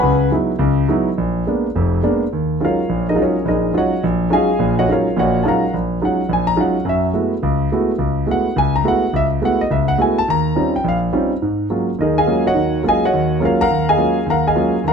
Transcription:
Already playing: B4 F#5 G#5 B5
0.03 C#2 C#3
0.31 F#3 G#3 B3 D#4 E4
0.59 C#2 C#3
0.88 F#3 G#3 B3 D#4 E4
1.18 A#1
1.47 G#3 A#3 B3 D4
1.75 F1 F2
2.03 G#3 A#3 B3 D4
2.33 D#2
2.60 F#3 G#3 C#4 D#4 F4
2.64 F4 A#4 C#5 F5
2.89 A#1
3.09 D#4 G#4 A#4 D#5
3.15 F#3 G#3 C#4 D#4 F4
3.22 C#4 G#4 A#4 C#5
3.45 A#1 D#4 G#4 A#4 D#5
3.74 F#3 G#3 C#4 D#4 F4 F#4
3.78 C#5 D#5 F#5
4.03 A#1
4.30 F#3 G#3 C#4 D#4 F4 G#4 D#5 F5 G#5
4.59 A#1 A#2
4.79 F#4 C#5 D#5 F#5
4.88 F#3 G#3 C#4 D#4 F4 A#4 F5
4.93 F4 C#5
5.16 A#1 A#2 F#4 C#5 D#5 F#5
5.43 F#3 G#3 C#4 D#4 F4 A5
5.47 A#4 F5 F#5 A#5
5.74 A#1
6.02 F#3 G#3 C#4 D#4 F4 F#5
6.29 A#1
6.33 G#5
6.47 A#5
6.56 F#3 G#3 C#4 D#4 F4
6.61 F#5
6.85 F#2 F#3
6.89 E5
7.14 G#3 A3 B3 E4 F#4
7.43 C#2
7.72 G#3 A3 B3 E4 F#4
7.99 C#2
8.26 G#3 A3 B3 E4 F#4
8.31 F#5
8.56 C#2 G#5
8.76 A#5
8.84 G#3 A3 B3 E4 F#4
8.88 F#5
9.13 C#2 E5
9.42 G#3 A3 B3 E4 F#4 F#5
9.61 D#5
9.71 C#2 E5
9.88 F#5
9.98 G#3 A3 B3 E4 F#4 G#5
10.18 A5
10.28 D#2 A#5
10.56 G3 C4 C#4 D#4 F4
10.76 G5
10.84 A#1
10.88 F5
11.13 G3 C4 C#4 D#4 F4
11.42 G#2
11.70 F#3 G#3 A#3 C#4 F4
11.99 D#2 D#4 G#4 A#4 D#5
12.18 G#4 D#5 F5 G#5
12.27 F#3 G#3 A#3 C#4 F4
12.47 F#4 C#5 D#5 F#5
12.55 D#2 D#3
12.83 F#3 G#3 A#3 C#4 F4
12.88 G#4 D#5 F5 G#5
13.05 F#4 C#5 D#5 F#5
13.13 D#2
13.40 F#3 G#3 A#3 C#4 F4
13.45 A#4 C#5 F5
13.61 A#4 F5 F#5 A#5
13.71 D#2
13.89 G#4 D#5 F5 G#5
13.97 F#3 G#3 A#3 C#4 F4
14.26 D#2
14.30 A#4 F5 F#5 A#5
14.47 G#4 D#5 F5 G#5
14.55 F#3 G#3 A#3 C#4 F4
14.84 D#2 A#5
14.88 A#4 F5 F#5

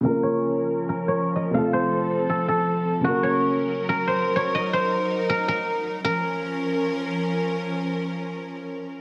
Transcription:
0.01 C#3 F3 A#3 C#4 A#4
0.06 F4 A#4
0.23 C#5
0.89 A#4
1.08 C#5
1.36 D#5
1.51 C3 A3 C4 A4 F5
1.56 F4 A4
1.73 C5
2.30 A4
2.48 A4
3.01 C#3 F#3 A#3 C#4 F#4 A#4
3.06 F#4 A#4
3.23 C#5
3.89 A#4
4.08 C5
4.36 C#5
4.55 D#4 D#5
4.73 C5
5.30 A#4
5.48 A#4
6.05 F3 C#4 A#4

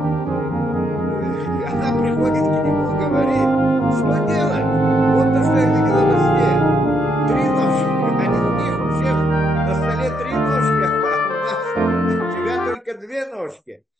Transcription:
Already playing: D4
0.02 D#2 D#3 G4 A#4
0.26 F2 D3 C4 G#4 A#4
0.50 F2 D3 A#3 G#4 A#4
0.73 F2 D3 G#3 G#4 A#4
0.97 F2 D3 G#4 A#4
1.21 F2 D3 G#4 A#4
1.45 F2 D3 G#4 A#4
1.69 G1 D#3 A#3 G4 A#4
1.92 G1 D#3 G4 A#4
2.17 G1 D#3 D#4 G4 A#4
2.40 G1 D#3 G4 A#4
2.63 G1 D#3 D4 G4 A#4
2.87 G1 D#3 G4 A#4
3.10 G#1 D#3 C4 F4 F5
3.33 G#1 D#3 F4 F5
3.56 G#1 D#3 F4 F5
3.80 G#1 D#3 A#3 F4 F5
4.03 G#1 D#3 G#3 F4 F5
4.27 G#1 D#3 F4 F5
4.49 A1 D#3 C4 A4 F#5
5.44 D#3 D#4 A4 F#5
5.90 A#1 D3 G4 G#4 F5
6.14 F4
6.61 D#4
6.84 D2 D3 D4 G#4 F5
7.30 C2 D#3 C4 G4 D#5
8.02 A#3
8.27 A#1 F3 G#3 A#4 D5
8.53 F3
8.78 D#2 D#3 G3 A#4 D#5
9.30 G5
9.55 F5
9.81 D#5
10.06 D5
10.30 D2 A3 D4 F4 A4
11.04 D5
11.29 C5
11.64 A#4
11.76 F2 A3 D4 F4
11.86 A4
12.21 F4
12.58 G4
12.69 A4

